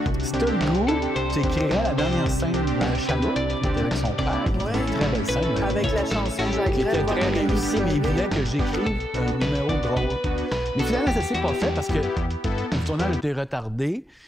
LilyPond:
<<
  \new Staff \with { instrumentName = "Clean electric guitar" } { \time 4/4 \key b \phrygian \tempo 4 = 109 r4. a'8 c''4. c''8 | r4. b'8 d''4. d''8 | r4. b'4 cis''8 a'8 g'8~ | g'2. r4 |
a'4 b'8 d''8 b'4 b'8 a'8 | g'8 g'4. r2 | }
  \new Staff \with { instrumentName = "Analog polysynth" } { \time 4/4 \key b \phrygian r8 <c' d' g'>16 <c' d' g'>8 r16 <c' d' e'>16 <c' d' g'>8 r16 <c' d' g'>8 r8 <c' d' g'>16 <c' d' g'>16~ | <c' d' g'>16 r16 <c' d' g'>16 <c' d' g'>8 r16 <c' d' g'>16 <c' d' e'>8 r16 <c' d' g'>8 r8 <c' d' g'>16 <c' d' e'>16 | r8 <cis' e' a'>16 <cis' e' a'>8 r16 <cis' e' b'>16 <cis' e' a'>8 r16 <cis' e' a'>8 r8 <cis' e' a'>16 <cis' e' a'>16 | r8 <b d' g'>16 <b d' g'>8 r16 <b d' g'>16 <b d' g'>8 r16 <b d' g'>8 r8 <b d' g'>16 <b d' a'>16 |
r8 <b d' fis'>8 r8 <b d' fis'>16 <b d' fis'>8 r16 <b d' fis'>8 r8 <b d' fis'>16 <b d' fis'>16 | r8 <b e' g'>8 r8 <b e' g'>16 <b e' g'>8 r16 <b e' a'>8 r8 <b e' g'>16 <b e' g'>16 | }
  \new Staff \with { instrumentName = "String machine" } { \time 4/4 \key b \phrygian <c c' d' g'>1~ | <c c' d' g'>1 | <a cis' e'>1 | <g d' a' b'>1 |
r1 | r1 | }
  \new Staff \with { instrumentName = "FM bass" } { \clef bass \time 4/4 \key b \phrygian c,8 c,8 c,8 d,8 c,8 d,8 c,8 c,8 | c,8 c,8 c,8 d,8 c,8 d,8 c,8 c,8 | a,,8 a,,8 a,,8 b,,8 a,,8 cis,8 a,,8 a,,8 | g,,8 g,,8 g,,8 a,,8 g,,8 b,,8 g,,8 g,,8 |
b,,8 b,,8 b,,8 c,8 b,,8 d,8 b,,8 b,,8 | e,8 e,8 e,8 fis,8 e,8 g,8 e,8 e,8 | }
  \new DrumStaff \with { instrumentName = "Drums" } \drummode { \time 4/4 <hh bd>16 hh16 hh16 hh16 <hh sn>16 hh16 hh16 hh16 hh16 hh16 <hh bd>16 hh16 <hh sn>16 hh16 hho16 hh16 | <hh bd>16 hh16 hh16 hh16 <hh sn>16 hh16 hh16 hh16 hh16 hh16 <hh bd>16 hh16 <hh sn>16 hh16 <hho bd>16 hh16 | <hh bd>16 hh16 hh16 hh16 <hh sn>16 hh16 hh16 hh16 hh16 hh16 <hh bd>16 hh16 <hh sn>16 hh16 hho16 hh16 | <hh bd>16 hh16 hh16 hh16 <hh sn>16 hh16 <hh bd>16 hh16 hh16 hh16 <hh bd>16 hh16 <hh sn>16 hh16 <hho bd>16 hh16 |
<hh bd>16 hh16 hh16 hh16 <hh sn>16 hh16 <hh bd>16 hh16 <hh bd>16 hh16 <hh bd>16 hh16 <hh sn>16 hh16 hh16 hh16 | <hh bd>16 hh16 hh16 hh16 <hh sn>16 hh16 <hh bd>16 hh16 <hh bd>16 hh16 <hh bd>16 hh16 <hh sn>16 hh16 hh16 hh16 | }
>>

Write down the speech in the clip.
si t'as le goût, tu écrirais la dernière scène dans la chaloupe, qui était avec son père, qui était une très belle scène. Avec la chanson de Jacques qui était très un ami réussi, mais il voulait que j'écrive un numéro drôle. Mais finalement, ça s'est pas fait parce que le tournage était retardé,